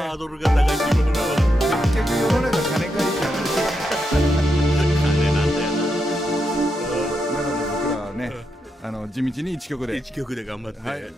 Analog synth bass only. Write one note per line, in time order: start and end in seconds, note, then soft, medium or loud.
0.45 0.64 D2 loud
0.68 0.78 D2 loud
0.92 1.10 D2 loud
1.15 1.33 D2 loud
1.61 1.80 A#1 medium
2.07 2.26 A#1 loud